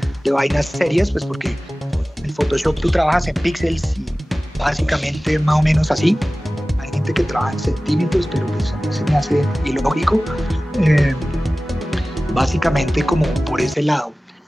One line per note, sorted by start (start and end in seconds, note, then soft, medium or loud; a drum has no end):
0.03 0.12 C#2 medium
0.03 0.13 C#3 medium
0.03 kick loud
0.03 closed hi-hat medium
0.15 closed hi-hat soft
0.26 0.36 C#3 medium
0.26 0.34 G#3 medium
0.26 closed hi-hat medium
0.38 0.46 C#3 loud
0.38 closed hi-hat soft
0.50 0.60 C#2 medium
0.50 0.57 D#3 medium
0.50 kick loud
0.50 snare loud
0.50 closed hi-hat medium
0.62 closed hi-hat soft
0.74 0.83 C#3 loud
0.74 0.81 C#3 medium
0.74 closed hi-hat medium
0.86 0.95 C#3 loud
0.86 0.97 C#3 medium
0.86 closed hi-hat soft
0.98 1.17 C#2 loud
0.98 1.09 C#3 medium
0.98 kick loud
0.98 closed hi-hat medium
1.22 1.40 C#3 loud
1.22 1.29 G#3 medium
1.22 closed hi-hat medium
1.34 1.41 C#3 medium
1.34 closed hi-hat soft
1.45 1.55 C#2 loud
1.45 1.53 D#3 medium
1.45 kick loud
1.45 snare loud
1.45 closed hi-hat medium
1.57 closed hi-hat soft
1.69 1.79 C#3 medium
1.69 1.76 C#3 medium
1.69 closed hi-hat soft
1.81 1.91 C#3 medium
1.81 1.92 C#3 medium
1.81 closed hi-hat soft
1.93 2.02 D#2 loud
1.93 2.04 D#3 medium
1.93 kick loud
1.93 closed hi-hat medium
2.05 closed hi-hat soft
2.17 2.26 D#1 medium
2.17 2.24 A#3 medium
2.17 closed hi-hat medium
2.29 2.36 D#3 loud
2.29 closed hi-hat soft
2.41 2.50 D#2 medium
2.41 2.48 F3 medium
2.41 kick loud
2.41 snare loud
2.41 closed hi-hat medium
2.53 closed hi-hat soft
2.65 2.74 D#1 loud
2.65 2.72 D#3 medium
2.65 closed hi-hat medium
2.76 2.86 D#1 loud
2.76 2.87 D#3 medium
2.76 closed hi-hat soft
2.88 2.98 D#2 medium
2.88 2.99 D#3 medium
2.88 kick loud
2.88 closed hi-hat medium
3.12 3.31 D#1 loud
3.12 3.19 A#3 medium
3.12 closed hi-hat medium
3.24 3.31 D#3 medium
3.24 closed hi-hat soft
3.36 3.45 D#2 medium
3.36 3.43 F3 medium
3.36 kick loud
3.36 snare loud
3.36 closed hi-hat medium
3.48 closed hi-hat soft
3.60 3.69 D#1 medium
3.60 3.67 D#3 medium
3.60 closed hi-hat soft
3.72 3.81 D#1 medium
3.72 3.82 D#3 medium
3.72 closed hi-hat soft
3.83 3.93 D#2 loud
3.83 3.94 D#3 medium
3.83 kick loud
3.83 closed hi-hat medium
3.96 closed hi-hat soft
4.07 4.17 D#1 medium
4.07 4.15 A#3 medium
4.07 closed hi-hat medium
4.19 4.26 D#3 loud
4.19 closed hi-hat soft
4.31 4.41 D#2 medium
4.31 4.38 F3 medium
4.31 kick loud
4.31 snare loud
4.31 closed hi-hat medium
4.43 closed hi-hat soft
4.55 4.64 D#1 medium
4.55 4.62 D#3 medium
4.55 closed hi-hat medium
4.67 4.76 D#1 loud
4.67 4.78 D#3 medium
4.67 closed hi-hat soft
4.79 4.97 D#2 loud
4.79 4.90 D#3 medium
4.79 kick loud
4.79 closed hi-hat medium
4.91 closed hi-hat soft
5.02 5.21 D#1 medium
5.02 5.10 A#3 medium
5.02 closed hi-hat medium
5.14 5.22 D#3 loud
5.14 closed hi-hat soft
5.26 5.36 D#2 medium
5.26 5.34 F3 medium
5.26 kick loud
5.26 snare loud
5.26 closed hi-hat medium
5.38 closed hi-hat soft
5.50 5.60 D#1 loud
5.50 5.57 D#3 medium
5.50 closed hi-hat soft
5.62 5.71 D#1 medium
5.62 5.73 D#3 medium
5.62 closed hi-hat soft
5.74 5.83 G#1 loud
5.74 5.85 G#2 medium
5.74 9.51 D#3 medium
5.74 13.32 G#3 medium
5.74 13.32 B3 medium
5.74 11.41 G#4 medium
5.74 13.32 B4 medium
5.74 kick loud
5.74 closed hi-hat medium
5.86 closed hi-hat soft
5.98 6.07 G#2 medium
5.98 6.05 D#3 medium
5.98 closed hi-hat medium
6.10 6.17 C#3 medium
6.10 closed hi-hat soft
6.22 6.31 G#1 medium
6.22 6.29 G#2 medium
6.22 kick loud
6.22 snare loud
6.22 closed hi-hat medium
6.34 closed hi-hat soft
6.45 6.53 G#2 medium
6.45 6.55 G#2 loud
6.45 closed hi-hat medium
6.57 6.67 G#2 loud
6.57 6.68 G#2 medium
6.57 closed hi-hat soft
6.69 6.79 G#1 medium
6.69 6.80 G#2 medium
6.69 kick loud
6.69 closed hi-hat medium
6.93 7.12 G#2 loud
6.93 7.00 D#3 medium
6.93 closed hi-hat medium
7.05 7.12 C#3 medium
7.05 closed hi-hat soft
7.17 7.26 G#1 medium
7.17 7.24 G#2 medium
7.17 kick loud
7.17 snare loud
7.17 closed hi-hat medium
7.29 closed hi-hat soft
7.41 7.50 G#2 medium
7.41 7.48 G#2 medium
7.41 closed hi-hat soft
7.53 7.62 G#2 medium
7.53 7.63 G#2 medium
7.53 closed hi-hat soft
7.64 7.74 G#1 loud
7.64 7.75 G#2 medium
7.64 kick loud
7.64 closed hi-hat medium
7.77 closed hi-hat soft
7.88 7.98 G#2 medium
7.88 7.95 D#3 medium
7.88 closed hi-hat medium
8.00 8.07 C#3 medium
8.00 closed hi-hat soft
8.12 8.21 G#1 medium
8.12 8.19 G#2 medium
8.12 kick loud
8.12 snare loud
8.12 closed hi-hat medium
8.24 closed hi-hat soft
8.36 8.45 G#2 loud
8.36 8.43 G#2 medium
8.36 closed hi-hat medium
8.48 8.57 G#2 loud
8.48 8.59 G#2 medium
8.48 closed hi-hat soft
8.60 8.78 G#1 loud
8.60 8.71 G#2 medium
8.60 kick loud
8.60 closed hi-hat medium
8.84 9.02 G#2 medium
8.84 8.91 D#3 medium
8.84 closed hi-hat medium
8.95 9.03 C#3 medium
8.95 closed hi-hat soft
9.07 9.17 G#1 loud
9.07 9.15 G#2 medium
9.07 kick loud
9.07 snare loud
9.07 closed hi-hat medium
9.19 closed hi-hat soft
9.31 9.40 G#2 medium
9.31 9.38 G#2 medium
9.31 closed hi-hat soft
9.43 9.52 G#2 medium
9.43 9.54 G#2 medium
9.43 closed hi-hat soft
9.55 9.64 E2 loud
9.55 13.32 E3 medium
9.55 9.66 E3 medium
9.55 kick loud
9.55 closed hi-hat medium
9.67 closed hi-hat soft
9.79 9.88 E1 medium
9.79 9.86 B3 medium
9.79 closed hi-hat medium
9.91 9.98 G#3 medium
9.91 closed hi-hat soft
10.02 10.12 E2 medium
10.02 10.10 F#3 medium
10.02 kick loud
10.02 snare loud
10.02 closed hi-hat medium
10.15 closed hi-hat soft
10.26 10.36 E1 loud
10.26 10.34 E3 medium
10.26 closed hi-hat medium
10.38 10.48 E1 loud
10.38 10.49 E3 medium
10.38 closed hi-hat soft
10.50 10.60 E2 medium
10.50 10.61 E3 medium
10.50 kick loud
10.50 closed hi-hat medium
10.74 10.93 E1 loud
10.74 10.81 B3 medium
10.74 closed hi-hat medium
10.86 10.93 G#3 medium
10.86 closed hi-hat soft
10.98 11.07 E2 medium
10.98 11.05 F#3 medium
10.98 kick loud
10.98 snare loud
10.98 closed hi-hat medium
11.10 closed hi-hat soft
11.22 11.31 E1 medium
11.22 11.29 E3 medium
11.22 closed hi-hat soft
11.34 11.43 E1 loud
11.34 11.44 E3 medium
11.34 closed hi-hat soft
11.45 11.55 E2 loud
11.45 11.56 E3 medium
11.45 13.34 F#4 medium
11.45 kick loud
11.45 closed hi-hat medium
11.57 closed hi-hat soft
11.69 11.79 E1 medium
11.69 11.76 B3 medium
11.69 closed hi-hat medium
11.81 11.88 G#3 medium
11.81 snare soft
11.81 closed hi-hat soft
11.93 12.02 E2 medium
11.93 12.00 F#3 medium
11.93 kick loud
11.93 snare loud
11.93 closed hi-hat medium
12.05 closed hi-hat soft
12.17 12.26 E1 loud
12.17 12.24 E3 medium
12.17 closed hi-hat medium
12.29 12.38 E1 loud
12.29 12.40 E3 medium
12.29 closed hi-hat soft
12.41 12.59 E2 loud
12.41 12.51 E3 medium
12.41 kick loud
12.41 closed hi-hat medium
12.41 swell medium
12.53 closed hi-hat soft
12.64 12.83 E1 medium
12.64 12.72 B3 medium
12.64 closed hi-hat medium
12.76 12.84 G#3 medium
12.76 closed hi-hat soft
12.88 12.98 E2 medium
12.88 12.95 F#3 medium
12.88 kick loud
12.88 snare medium
12.88 closed hi-hat medium
13.00 snare medium
13.00 closed hi-hat soft
13.12 13.22 E1 medium
13.12 13.19 E3 medium
13.12 closed hi-hat soft
13.24 13.33 E1 medium
13.24 13.35 E3 medium
13.24 snare medium
13.24 closed hi-hat soft
13.36 13.45 C#2 loud
13.36 13.74 C#3 medium
13.36 13.40 C#3 medium
13.36 13.74 E3 medium
13.36 13.74 G#3 medium
13.36 13.74 C#4 medium
13.36 13.64 E4 loud
13.36 13.74 G#4 medium
13.36 kick loud
13.36 closed hi-hat loud
13.36 sub drop medium
13.48 13.55 C#3 medium
13.48 closed hi-hat soft
13.60 13.69 C#3 medium
13.60 13.71 G#3 medium
13.60 open hi-hat loud
13.60 high conga medium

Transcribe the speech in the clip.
de vainas serias, pues porque el Photoshop tú trabajas en píxeles y básicamente más o menos así. Hay gente que trabaja en centímetros, pero pues a mí se me hace ilógico. Eh, básicamente como por ese lado.